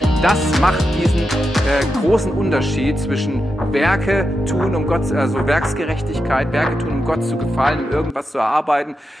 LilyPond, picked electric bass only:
\new Staff \with { instrumentName = "Picked electric bass" } { \clef bass \time 4/4 \key aes \mixolydian \tempo 4 = 118 ees,16 r16 ees,16 ees,16 ees,16 r16 ees,16 r16 aes,16 r16 aes,,16 r16 aes,16 r16 aes,,16 r16 | aes,,16 r16 aes,,16 aes,,16 aes,,16 r16 aes,,16 r16 aes,16 r16 aes,,16 r16 aes,,16 r16 aes,,16 r16 | aes,,16 r16 aes,,16 aes,,16 aes,,16 r16 aes,,16 r16 aes,16 r16 aes,,16 r16 aes,,16 r16 aes,,16 r16 | bes,,16 r16 bes,,16 bes,,16 bes,,16 r16 bes,,16 r16 bes,16 r16 bes,,16 r16 bes,,16 r16 bes,,16 r16 | }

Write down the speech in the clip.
Das macht diesen äh, großen Unterschied zwischen Werke tun, um Gott, also Werksgerechtigkeit, Werke tun, um Gott zu gefallen, um irgendwas zu erarbeiten,